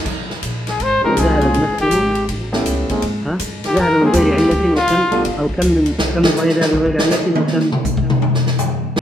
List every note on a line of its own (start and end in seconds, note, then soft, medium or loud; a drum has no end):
0.05 0.41 F2 medium
0.05 kick medium
0.05 crash medium
0.30 snare soft
0.42 0.79 A#1 medium
0.42 kick soft
0.42 hi-hat pedal medium
0.42 ride medium
0.67 0.84 G#4 medium
0.67 snare soft
0.67 ride soft
0.80 1.02 G#1 medium
0.80 1.04 C5 medium
0.80 kick soft
0.80 ride medium
1.03 1.39 F3 medium
1.03 1.39 G#3 medium
1.03 1.39 C4 medium
1.03 1.39 D#4 medium
1.03 1.39 G4 medium
1.03 1.21 A#4 medium
1.03 muted upright bass stroke soft
1.17 1.53 C2 medium
1.17 1.79 G#4 medium
1.17 kick soft
1.17 hi-hat pedal medium
1.17 ride medium
1.41 1.53 G#3 medium
1.41 1.53 A#3 medium
1.41 1.53 C4 medium
1.41 1.53 C#4 medium
1.41 1.53 F4 medium
1.41 ride soft
1.54 1.66 A#1 medium
1.54 kick soft
1.54 ride medium
1.66 1.78 G#1 medium
1.78 1.90 F1 medium
1.78 2.26 G4 medium
1.78 ride soft
1.91 2.27 G#1 medium
1.91 kick soft
1.91 hi-hat pedal medium
1.91 ride medium
2.15 ride soft
2.28 2.64 A1 medium
2.28 kick soft
2.28 ride medium
2.52 2.87 A3 medium
2.52 2.87 B3 medium
2.52 2.87 C#4 medium
2.52 2.87 E4 medium
2.52 2.87 G4 medium
2.52 snare medium
2.66 2.88 C#2 medium
2.66 kick soft
2.66 hi-hat pedal medium
2.66 ride medium
2.89 3.02 G#3 medium
2.89 3.02 A#3 medium
2.89 3.02 C4 medium
2.89 3.02 D#4 medium
2.89 3.02 G#4 medium
2.89 muted upright bass stroke soft
2.89 kick medium
2.89 ride soft
3.02 3.25 G#2 medium
3.02 kick soft
3.02 ride medium
3.27 muted upright bass stroke soft
3.39 3.62 G2 medium
3.39 kick soft
3.39 hi-hat pedal medium
3.39 ride medium
3.64 3.82 G4 medium
3.64 muted upright bass stroke soft
3.64 snare soft
3.64 ride soft
3.77 4.13 F2 medium
3.77 4.03 A#4 loud
3.77 kick soft
3.77 ride medium
4.01 4.49 G#3 medium
4.01 4.49 A#3 medium
4.01 4.49 C4 medium
4.01 4.49 D#4 medium
4.01 4.49 G4 medium
4.05 4.18 G#4 medium
4.13 4.50 D#2 loud
4.13 4.76 G4 medium
4.13 kick soft
4.13 hi-hat pedal medium
4.13 ride medium
4.38 snare soft
4.38 ride soft
4.51 4.87 D2 medium
4.51 kick soft
4.51 ride soft
4.75 5.23 F4 loud
4.75 snare soft
4.87 5.24 C2 medium
4.87 kick soft
4.87 hi-hat pedal medium
4.87 ride medium
5.11 5.24 G3 medium
5.11 5.24 A3 medium
5.11 5.24 B3 medium
5.11 5.24 D4 medium
5.11 5.24 F4 medium
5.11 ride soft
5.25 5.61 G1 medium
5.25 kick soft
5.25 ride medium
5.49 kick medium
5.61 5.97 D2 medium
5.61 kick soft
5.61 hi-hat pedal medium
5.61 ride medium
5.86 ride soft
5.98 6.22 C2 medium
5.98 snare medium
6.24 snare medium
6.36 snare soft
6.36 hi-hat pedal medium
6.49 snare soft
6.61 snare medium
6.73 kick medium
6.86 kick medium
6.99 snare loud
7.10 snare medium
7.10 hi-hat pedal medium
7.35 high tom loud
7.47 snare soft
7.60 snare soft
7.72 mid tom loud
7.85 kick medium
7.85 hi-hat pedal medium
7.97 kick medium
8.10 mid tom loud
8.22 floor tom medium
8.34 snare soft
8.47 snare soft
8.58 floor tom medium
8.58 hi-hat pedal medium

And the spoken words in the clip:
ذهبت نفسه ها؟ ذهب من غير علة وكم أو كم من كم من ذهب من غير علة وكم